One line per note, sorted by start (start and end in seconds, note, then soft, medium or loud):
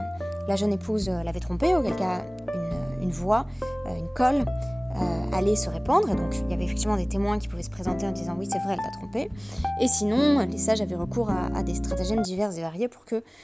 0.00 0.98 F2 medium
0.00 1.00 F3 soft
0.00 1.03 D#4 soft
0.00 1.05 A4 soft
0.00 0.17 F5 medium
0.21 0.86 D5 medium
1.02 1.83 A#1 medium
1.63 1.87 C5 medium
1.86 2.68 A1 medium
1.86 4.42 A#3 soft
1.86 4.43 D4 soft
1.86 4.44 A4 soft
1.91 3.61 C5 soft
1.91 2.48 E5 medium
2.48 3.62 D5 medium
2.71 4.38 F1 medium
3.62 4.19 C5 medium
4.19 4.43 D5 medium
4.41 5.82 B1 medium
4.47 5.26 E5 medium
5.01 6.13 A3 soft
5.01 6.13 D4 soft
5.01 6.14 F4 medium
5.33 6.12 D5 medium
5.86 6.11 F2 medium
6.12 7.54 A#1 medium
6.12 7.86 G#3 soft
6.12 7.86 C4 soft
6.12 7.87 D4 soft
6.19 7.58 C5 medium
7.58 7.84 G#1 soft
7.86 9.27 A1 medium
7.86 10.16 G3 medium
7.86 10.17 C4 soft
7.86 10.19 E4 soft
7.92 8.44 E5 medium
8.52 8.74 G5 medium
8.79 9.57 A5 medium
9.30 9.56 G#1 medium
9.58 10.98 E2 medium
9.65 11.01 G5 medium
10.17 11.28 G3 soft
10.17 11.29 C4 soft
10.17 11.30 E4 soft
11.01 11.27 C2 medium
11.28 12.10 A#1 medium
11.28 12.25 G#3 soft
11.28 12.25 C#4 soft
11.34 12.25 F4 soft
11.91 12.17 C#5 medium
12.14 12.25 C#2 medium
12.14 12.25 F5 medium